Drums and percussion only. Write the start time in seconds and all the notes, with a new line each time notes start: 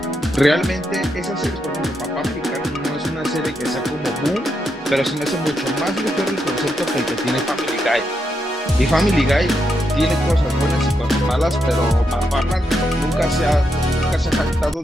0.03 closed hi-hat
0.13 closed hi-hat
0.23 kick, snare, closed hi-hat
0.34 closed hi-hat
0.38 closed hi-hat
0.43 closed hi-hat
0.63 kick, snare, closed hi-hat
0.84 closed hi-hat
0.94 closed hi-hat
1.04 kick, snare, closed hi-hat
1.24 closed hi-hat
1.44 kick, snare, closed hi-hat
1.64 closed hi-hat
1.75 closed hi-hat
1.84 kick, snare, closed hi-hat
1.95 closed hi-hat
2.00 closed hi-hat
2.04 closed hi-hat
2.24 kick, snare, closed hi-hat
2.45 snare, closed hi-hat
2.55 closed hi-hat
2.65 kick, snare, closed hi-hat
2.75 high woodblock
2.85 snare, closed hi-hat
3.05 kick, snare, closed hi-hat
3.25 snare, closed hi-hat, high woodblock
3.36 closed hi-hat
3.45 kick, snare, closed hi-hat
3.56 closed hi-hat
3.60 closed hi-hat
3.65 snare, open hi-hat
3.85 kick, snare, closed hi-hat
4.06 snare, closed hi-hat
4.16 closed hi-hat
4.26 kick, snare, closed hi-hat
4.36 high woodblock
4.46 snare, closed hi-hat
4.66 kick, snare, closed hi-hat
4.86 snare, closed hi-hat
4.97 closed hi-hat
5.06 kick, snare, closed hi-hat
5.17 closed hi-hat
5.22 closed hi-hat
5.26 snare, open hi-hat
5.47 kick, snare, closed hi-hat
5.57 snare
5.67 snare, closed hi-hat
5.77 snare, closed hi-hat
5.87 kick, snare, closed hi-hat
5.97 snare, high woodblock
6.07 snare, closed hi-hat
6.18 snare
6.27 kick, snare, closed hi-hat
6.38 snare
6.47 snare, closed hi-hat, high woodblock
6.58 snare, closed hi-hat
6.67 kick, snare, closed hi-hat
6.78 snare, closed hi-hat
6.83 closed hi-hat
6.88 snare, open hi-hat
6.98 snare
7.08 kick, snare, closed hi-hat
7.18 snare
7.28 snare, closed hi-hat
7.38 snare, closed hi-hat
7.48 kick, snare, closed hi-hat
7.58 snare, high woodblock
7.68 snare, closed hi-hat
7.79 snare
8.69 kick, closed hi-hat, crash
8.89 closed hi-hat
9.00 closed hi-hat
9.09 closed hi-hat
9.20 high woodblock
9.29 kick, closed hi-hat
9.50 snare, closed hi-hat
9.70 closed hi-hat, high woodblock
9.80 closed hi-hat
9.90 closed hi-hat
10.00 closed hi-hat
10.10 open hi-hat
10.30 kick, closed hi-hat
10.50 closed hi-hat
10.61 closed hi-hat
10.70 closed hi-hat
10.81 high woodblock
10.90 kick, closed hi-hat
11.10 snare, closed hi-hat
11.31 kick, closed hi-hat
11.41 closed hi-hat
11.51 closed hi-hat
11.61 closed hi-hat
11.71 open hi-hat
11.91 kick, closed hi-hat
12.11 closed hi-hat
12.21 closed hi-hat
12.31 closed hi-hat
12.42 high woodblock
12.51 kick, closed hi-hat
12.71 snare, closed hi-hat
12.92 closed hi-hat, high woodblock
13.02 closed hi-hat
13.12 closed hi-hat
13.22 closed hi-hat
13.32 open hi-hat
13.52 kick, closed hi-hat
13.72 closed hi-hat
13.83 closed hi-hat
13.92 closed hi-hat
14.03 high woodblock
14.12 kick, closed hi-hat
14.33 snare, closed hi-hat
14.53 kick, closed hi-hat
14.63 closed hi-hat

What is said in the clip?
realmente esas series, por ejemplo, Papá Americano no es una serie que sea como boom, pero se me hace mucho más ligero el concepto que el que tiene Family Guy. Y Family Guy tiene cosas buenas y cosas malas, pero McFarland nunca se ha, nunca se ha jactado